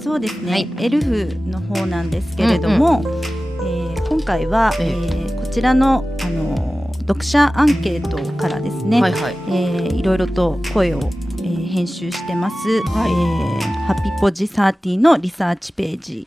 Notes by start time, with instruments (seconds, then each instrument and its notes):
Already playing: fm electric piano F3 A3 B3 E4, ambient pad F3 G3 B3
0.27 clap, closed hi-hat
1.01 808-style bass D2, ambient pad D3 C4 E4, fm electric piano F3 C4 E4, kick, closed hi-hat
1.59 808-style bass A2
1.75 fm electric piano E4, clap, closed hi-hat
1.86 808-style bass D2
2.12 808-style bass D2, kick, closed hi-hat
2.32 closed hi-hat
2.48 fm electric piano A4, closed hi-hat
2.86 fm electric piano F3 C4 E4, closed hi-hat
3.05 fm electric piano C5
3.23 clap, closed hi-hat
3.43 808-style bass C2
3.59 fm electric piano B4
3.96 808-style bass E1, ambient pad E3 D4 G4, fm electric piano A4, kick, closed hi-hat
4.33 fm electric piano B4
4.70 808-style bass G1, fm electric piano D5, clap, closed hi-hat
5.08 808-style bass E1, fm electric piano G3 B3 D4, kick, closed hi-hat
5.28 closed hi-hat
5.45 closed hi-hat
5.83 closed hi-hat
6.03 808-style bass F1
6.19 clap, closed hi-hat
6.56 808-style bass D2, ambient pad D3 F3 C4 E5, kick
6.94 closed hi-hat
7.68 fm electric piano F3 C4 E4, clap, closed hi-hat
8.04 808-style bass D3, fm electric piano G4, kick, closed hi-hat
8.25 closed hi-hat
8.40 fm electric piano A4, closed hi-hat
8.79 808-style bass A2, closed hi-hat
9.14 fm electric piano A4, clap, closed hi-hat
9.51 fm electric piano F4
9.90 808-style bass G1, fm electric piano F3 A3 B3 E4, ambient pad F3 G3 B3, kick, closed hi-hat
10.65 clap, closed hi-hat
11.01 808-style bass A1, kick, closed hi-hat
11.12 closed hi-hat
11.22 closed hi-hat
11.30 closed hi-hat
11.38 ambient pad C#3 A3, fm electric piano G3 B3 C#4, closed hi-hat
11.77 closed hi-hat
12.12 flute A5, clap, closed hi-hat
12.44 flute C6
12.50 flute C#6
12.83 808-style bass D2, fm electric piano F3 A3 C4, ambient pad C5 D5 E5, synth bell G5, kick, closed hi-hat, crash
12.87 fm electric piano D4 E4, flute C6
13.25 flute B5
13.43 808-style bass A2
13.61 flute A5, clap, closed hi-hat
13.70 808-style bass D2
13.98 808-style bass D2, kick, closed hi-hat
14.18 closed hi-hat